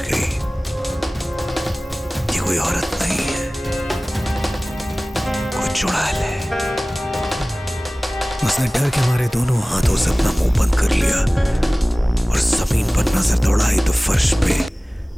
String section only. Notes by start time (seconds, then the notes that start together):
0.31 C#4 F4 G#4 C5
0.66 C#4 F4 G#4 C5
1.20 C#4 F4 G#4 C5
1.75 C#4 F4 G#4 C5
2.29 C#4 F4 G#4 C5
2.65 C#4 F4 G#4 C5
3.18 C#4 F4 G#4 C5
3.54 C#4 F4 G#4 C5
4.08 G#3 C4 D#4 G4
4.61 G#3 C4 D#4 G4
5.16 G#3 C4 D#4 G4
5.52 G#3 C4 D#4 G4
6.06 G#3 C4 D#4 G4
6.41 G#3 C4 D#4 G4
6.95 G#3 C4 D#4 G4
7.49 G#3 C4 D#4 G4
8.04 G#3 C4 D#4 G4
8.39 G#3 C4 D#4 G4
8.93 G#3 C4 D#4 G4